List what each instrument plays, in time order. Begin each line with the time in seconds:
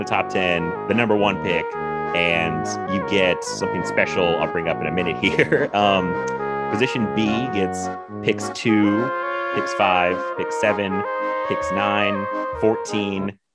0.01 tuba G1, flugelhorn F#4
0.32 accordion A#3 C#4 F#4
0.58 tuba G#1, flugelhorn A#4
0.75 flugelhorn G#4
0.90 accordion B3 D#4 G#4
1.16 tuba D#2, flugelhorn B4
1.31 flugelhorn A#4
1.46 accordion B3 D#4 G#4
1.72 tuba D#2, flugelhorn G#4
2.04 accordion A#3 D#4 F#4
2.29 tuba G#2, flugelhorn F#4
2.62 accordion A#3 D#4 F#4
2.87 tuba C#2, flugelhorn C#5
3.02 flugelhorn A#4
3.19 accordion G#3 C#4 F4
3.45 tuba G#1, flugelhorn B4
3.61 flugelhorn A#4
3.78 accordion G#3 C#4 F4
4.04 tuba D#2, flugelhorn G#4
4.37 accordion F#3 A#3 D#4
4.64 tuba A#1, flugelhorn F#4
4.96 accordion F#3 A#3 D#4
5.22 tuba D#2, flugelhorn A#4
5.53 accordion G#3 C4 D#4
5.80 tuba C2, flugelhorn C5
5.97 flugelhorn A#4
6.11 accordion G#3 C4 D#4
6.37 tuba C#2, flugelhorn G#4
6.68 accordion G#3 C#4 F#4
6.81 flugelhorn A#4
6.96 tuba C#2, flugelhorn G#4
7.24 accordion G#3 C#4 F4, flugelhorn F#4
7.51 tuba F#2
7.82 accordion A#3 C#4 F#4
8.09 tuba G#2
8.39 accordion A#3 C#4 F#4
8.67 trumpet F4, flugelhorn G#4
8.84 flugelhorn C5
8.95 accordion G#3 C#4 F4
9.23 flugelhorn C#5
9.52 accordion G#3 C#4 F4
9.80 flugelhorn D#5
9.94 flugelhorn C5
10.09 accordion G#3 C#4 F4
10.35 trumpet D#4, flugelhorn A#4
10.65 accordion G#3 C#4 F4, flugelhorn G#4
10.90 trumpet D#4, flugelhorn G#4
11.04 flugelhorn C5
11.20 accordion G#3 C4 D#4
11.44 flugelhorn C#5
11.75 accordion G#3 C4 D#4
11.98 flugelhorn D#5
12.15 flugelhorn C5
12.31 accordion G#3 C4 D#4
12.55 flugelhorn A#4
12.87 accordion G#3 C4 D#4, flugelhorn G#4
13.14 tuba C#2, trumpet F4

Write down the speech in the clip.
the top 10, the number one pick, and you get something special I'll bring up in a minute here. um, position B gets picks two, picks five, picks seven, picks nine, 14,